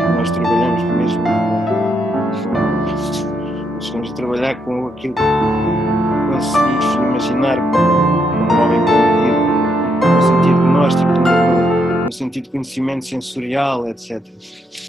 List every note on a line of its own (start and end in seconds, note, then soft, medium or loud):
0.00 1.26 F2 soft
0.00 0.45 D5 medium
0.44 1.13 F3 soft
0.44 1.28 A5 medium
0.88 1.25 A3 soft
0.88 1.25 D4 soft
1.25 2.53 A2 soft
1.25 1.69 F5 medium
1.67 2.39 G3 soft
1.67 2.55 E5 medium
2.13 2.53 A3 soft
2.13 2.53 C#4 soft
2.52 5.14 D2 soft
2.52 5.15 F3 soft
2.52 5.16 A3 soft
2.52 4.77 D5 medium
2.57 5.16 D4 soft
5.17 7.71 D2 soft
5.17 6.51 A4 medium
5.17 6.55 A5 medium
5.41 5.78 A2 soft
5.64 6.02 F3 soft
5.87 6.25 A3 soft
6.11 6.48 D4 soft
6.33 6.69 F4 soft
6.54 6.91 D4 soft
6.54 7.71 D5 medium
6.54 7.75 D6 medium
6.79 7.11 A3 soft
6.98 7.29 D4 soft
7.19 7.50 A3 soft
7.38 7.69 D4 soft
7.57 7.76 A3 soft
7.73 10.01 F2 medium
7.73 8.47 C5 medium
7.73 8.50 C6 medium
7.95 8.26 D3 soft
8.14 8.44 F3 soft
8.32 8.63 A3 soft
8.50 8.82 D4 soft
8.50 8.86 A#4 medium
8.50 8.89 A#5 medium
8.71 9.01 F4 soft
8.87 9.21 D4 medium
8.87 10.00 A4 medium
8.87 10.03 A5 medium
9.08 9.39 A3 soft
9.27 9.58 D4 soft
9.47 9.78 A3 soft
9.64 9.96 D4 soft
9.84 10.04 A3 soft
10.02 12.08 F1 medium
10.02 12.08 F2 medium
10.02 11.26 C5 medium
10.02 11.29 C6 medium
10.23 10.57 C3 soft
10.43 10.78 F3 soft
10.64 11.00 A3 soft
10.87 11.22 C4 soft
11.09 11.43 F4 soft
11.25 11.62 A4 medium
11.25 12.08 F5 medium
11.25 12.08 F6 medium
11.51 11.82 F4 soft
11.70 12.00 A4 medium
11.90 12.08 F4 soft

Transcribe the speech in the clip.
Nós trabalhamos mesmo com. com estamos a trabalhar com aquilo que conseguimos imaginar como, como homem primitivo, no sentido gnóstico, no, no no sentido de conhecimento sensorial, etc.